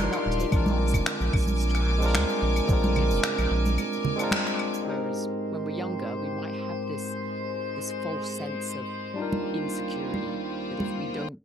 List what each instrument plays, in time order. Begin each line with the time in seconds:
Already playing: tine electric piano G3 D4 D#4 F4 A#4, string section G4 F5 C6
0.13 finger snap, cabasa, claves
0.26 analog synth bass D#1
0.40 cabasa
0.48 tine electric piano G#3 C4 D4, kick, cabasa, claves
0.53 analog synth bass A#1, tine electric piano F4 A#4, string section A#4 G#5 D6
0.66 high conga, cabasa
0.94 analog synth bass F1, kick, cabasa, claves
1.06 finger snap, cabasa
1.21 analog synth bass A#1, cabasa
1.33 analog synth bass A#1, kick, claves
1.47 high conga, cabasa
1.61 cabasa
1.75 finger snap, cabasa, claves
1.98 tine electric piano G#3 C4, cabasa
2.02 tine electric piano D4 F4 A#4
2.15 analog synth bass D2, finger snap, high conga, cabasa, claves
2.29 cabasa
2.42 analog synth bass A#1
2.56 cabasa, claves
2.65 analog synth bass A#1, tine electric piano G#3 C4, kick, cabasa
2.69 tine electric piano D4 F4 A#4
2.83 high conga, cabasa
2.96 low conga, claves
3.11 analog synth bass F1, cabasa
3.23 finger snap, cabasa
3.38 analog synth bass A#1, cabasa, claves
3.51 analog synth bass A#1
3.65 high conga, cabasa
3.78 cabasa, claves
3.93 cabasa
4.05 low conga
4.16 tine electric piano G#3 C4 D4, cabasa, claves
4.21 tine electric piano F4 A#4
4.31 finger snap, high conga, cabasa
4.47 finger snap, cabasa
4.59 claves
4.74 cabasa
4.82 string section G#2 G4 C5, tine electric piano G#3 C4 D#4, synth texture C5 C6
4.88 tine electric piano G4 A#4
7.01 string section G#3
9.14 string section D#2 G3 F4, tine electric piano G3 D4 D#4
9.20 tine electric piano F4 A#4
9.33 high conga
10.14 high conga
10.80 high conga